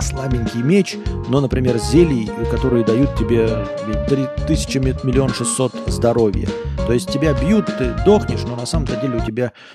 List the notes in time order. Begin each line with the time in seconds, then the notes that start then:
Already playing: F5
0.00 C#2, muted clean electric guitar stroke, kick, snare
0.15 A#3 F4 A#4, closed hi-hat
0.31 F#1 A#3 F4 G#4, kick, snare
0.45 A#3 F4 G#4, snare, closed hi-hat
0.63 A#3
0.76 muted clean electric guitar stroke, closed hi-hat
0.91 G#3 A#3 F4 G#4, snare
1.05 F#1 F#3 A#3 F4 G#4, kick, closed hi-hat
1.23 snare
1.37 muted clean electric guitar stroke, muted fingered electric bass stroke, closed hi-hat
1.52 F#2 A#3, muted clean electric guitar stroke, kick
1.66 G#4, muted fingered electric bass stroke, muted clean electric guitar stroke, snare, closed hi-hat
1.82 C#2
1.96 F#3 A#3 F4 G#4 A#4, kick, snare, open hi-hat
2.13 F#3, muted clean electric guitar stroke
2.26 G#3 A#4, muted fingered electric bass stroke, muted clean electric guitar stroke, closed hi-hat
2.42 C#2, muted clean electric guitar stroke, snare
2.56 A#3 F4 A#4, muted clean electric guitar stroke, kick, snare, closed hi-hat
2.72 A#3 F4 G#4 C#5
2.86 G#3, muted clean electric guitar stroke, snare, closed hi-hat
3.02 A#1, muted clean electric guitar stroke, kick, snare
3.16 F#1 A#3 F4 G#4 A#4, muted clean electric guitar stroke, kick, closed hi-hat
3.32 G#1 A#3 C#4 F4 G#4
3.47 A#1 A#3 D4 G#4 C#5 D5, closed hi-hat
3.64 snare
3.77 D5, muted clean electric guitar stroke, closed hi-hat
3.93 C#2 G#3, muted clean electric guitar stroke, kick
4.07 A#3, muted clean electric guitar stroke, snare, closed hi-hat
4.24 muted clean electric guitar stroke
4.36 D2 D4 G#4 C#5, kick, closed hi-hat
4.53 G#3 C#5, muted clean electric guitar stroke, kick
4.67 A#3, muted clean electric guitar stroke, muted fingered electric bass stroke, closed hi-hat
4.83 D#2, muted clean electric guitar stroke, kick, snare
4.96 D4 G#4 D5, closed hi-hat
5.12 A#1 G#3 D4 G#4 C#5, kick, snare
5.27 D4 G#4 C#5, snare, closed hi-hat
5.44 A#3
5.57 muted clean electric guitar stroke, open hi-hat
5.73 A#3 D4 G#4 C#5, snare
5.88 F#1 F#3 A#3 F4 G#4, kick, closed hi-hat
6.04 snare
6.18 muted fingered electric bass stroke, muted clean electric guitar stroke, closed hi-hat
6.33 F#2 A#3, muted clean electric guitar stroke, kick
6.47 A#4, muted clean electric guitar stroke, muted fingered electric bass stroke, snare, clap, closed hi-hat
6.65 C#2
6.78 F#3 A#3 F4 G#4 C#5, kick, snare, closed hi-hat
6.92 F#3, muted clean electric guitar stroke
7.06 G#3 C#5, muted clean electric guitar stroke, muted fingered electric bass stroke, closed hi-hat
7.22 C#2, muted clean electric guitar stroke, snare
7.36 A#3 F4 A#4, muted clean electric guitar stroke, kick, snare, clap, closed hi-hat
7.53 A#3 F4 G#4 D#5
7.67 G#3 A#3 F4 G#4, snare, clap, closed hi-hat
7.84 A#1, kick, snare
7.97 F#1 F5, muted clean electric guitar stroke, kick, closed hi-hat
8.12 F1 A#3 F4 G#4
8.27 F#1 F#3 A#3 F4 G#4, closed hi-hat
8.45 snare
8.58 muted clean electric guitar stroke, closed hi-hat
8.74 G#1 A#3, muted clean electric guitar stroke, kick
8.88 G#3 D#5, muted clean electric guitar stroke, snare, clap, closed hi-hat
9.04 muted clean electric guitar stroke
9.18 A#1 A#3 F4 G#4 F5, kick, closed hi-hat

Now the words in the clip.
слабенький меч, но, например, зелий, которые дают тебе 3000 миллион 600 здоровья. То есть тебя бьют, ты дохнешь, но на самом-то деле у тебя